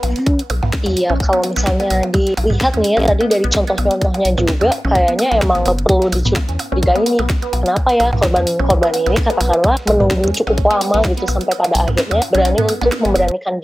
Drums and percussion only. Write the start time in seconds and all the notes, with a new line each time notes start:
0.03 closed hi-hat, open hi-hat, percussion blips
0.16 closed hi-hat
0.26 kick, closed hi-hat, percussion blips
0.39 closed hi-hat
0.50 closed hi-hat, open hi-hat, percussion blips
0.63 snare, mid tom, percussion blips
0.73 kick, snare, closed hi-hat, percussion blips
0.86 closed hi-hat, percussion blips
0.97 closed hi-hat, open hi-hat
1.10 percussion blips
1.20 kick, closed hi-hat, percussion blips
1.33 closed hi-hat, percussion blips
1.43 closed hi-hat, open hi-hat, percussion blips
1.56 snare, closed hi-hat, percussion blips
1.67 kick, snare, closed hi-hat
1.80 closed hi-hat, percussion blips
1.90 closed hi-hat, open hi-hat, percussion blips
2.03 closed hi-hat, percussion blips
2.14 kick, closed hi-hat, percussion blips
2.27 snare, closed hi-hat
2.37 closed hi-hat, open hi-hat, percussion blips
2.50 mid tom
2.61 kick, snare, closed hi-hat, percussion blips
2.74 closed hi-hat, percussion blips
2.84 closed hi-hat, open hi-hat
2.97 percussion blips
3.08 kick, closed hi-hat, percussion blips
3.21 closed hi-hat, percussion blips
3.31 closed hi-hat, open hi-hat
3.44 closed hi-hat
3.55 kick, snare, closed hi-hat, percussion blips
3.67 closed hi-hat
3.78 closed hi-hat, open hi-hat, percussion blips
3.91 closed hi-hat
4.01 kick, closed hi-hat, percussion blips
4.14 closed hi-hat, percussion blips
4.25 closed hi-hat, open hi-hat
4.38 snare, mid tom, percussion blips
4.48 kick, snare, closed hi-hat
4.61 closed hi-hat, percussion blips
4.72 closed hi-hat, open hi-hat, percussion blips
4.85 percussion blips
4.95 kick, closed hi-hat, percussion blips
5.08 closed hi-hat
5.19 closed hi-hat, open hi-hat, percussion blips
5.31 snare, closed hi-hat, percussion blips
5.42 kick, snare, closed hi-hat, percussion blips
5.55 closed hi-hat, percussion blips
5.65 closed hi-hat, open hi-hat, percussion blips
5.79 closed hi-hat
5.89 kick, closed hi-hat
6.02 snare, closed hi-hat, percussion blips
6.12 closed hi-hat, open hi-hat, percussion blips
6.25 mid tom
6.36 kick, snare, closed hi-hat, percussion blips
6.49 closed hi-hat
6.59 closed hi-hat, open hi-hat, percussion blips
6.72 percussion blips
6.83 kick, closed hi-hat
6.95 closed hi-hat, percussion blips
7.06 closed hi-hat, open hi-hat
7.19 closed hi-hat, percussion blips
7.30 kick, snare, closed hi-hat
7.42 closed hi-hat, percussion blips
7.53 closed hi-hat, open hi-hat, percussion blips
7.66 closed hi-hat
7.76 kick, closed hi-hat, percussion blips
7.89 closed hi-hat
8.00 closed hi-hat, open hi-hat, percussion blips
8.13 snare, mid tom, percussion blips
8.23 kick, snare, closed hi-hat, percussion blips
8.36 closed hi-hat, percussion blips
8.47 closed hi-hat, open hi-hat
8.59 percussion blips
8.70 kick, closed hi-hat, percussion blips
8.83 closed hi-hat, percussion blips
8.94 closed hi-hat, open hi-hat, percussion blips
9.06 snare, closed hi-hat, percussion blips
9.17 kick, snare, closed hi-hat
9.30 closed hi-hat, percussion blips
9.40 closed hi-hat, open hi-hat, percussion blips
9.53 closed hi-hat, percussion blips
9.64 kick, closed hi-hat, percussion blips
9.77 snare, closed hi-hat
9.87 closed hi-hat, open hi-hat, percussion blips
10.00 mid tom
10.11 kick, snare, closed hi-hat, percussion blips
10.24 closed hi-hat, percussion blips
10.34 closed hi-hat, open hi-hat
10.47 percussion blips
10.58 kick, closed hi-hat, percussion blips
10.71 closed hi-hat, percussion blips
10.81 closed hi-hat, open hi-hat
10.94 closed hi-hat
11.04 kick, snare, closed hi-hat, percussion blips
11.17 closed hi-hat
11.28 closed hi-hat, open hi-hat, percussion blips
11.41 closed hi-hat
11.51 closed hi-hat, percussion blips
11.64 closed hi-hat, percussion blips
11.75 closed hi-hat, open hi-hat
11.88 closed hi-hat, mid tom, percussion blips
11.98 snare, closed hi-hat
12.11 closed hi-hat, percussion blips
12.22 closed hi-hat, open hi-hat, percussion blips
12.35 closed hi-hat, percussion blips
12.45 closed hi-hat, percussion blips
12.58 closed hi-hat, mid tom
12.68 closed hi-hat, open hi-hat, percussion blips
12.81 snare, closed hi-hat, percussion blips
12.92 snare, closed hi-hat, percussion blips
13.05 closed hi-hat, percussion blips
13.15 closed hi-hat, open hi-hat, percussion blips
13.28 closed hi-hat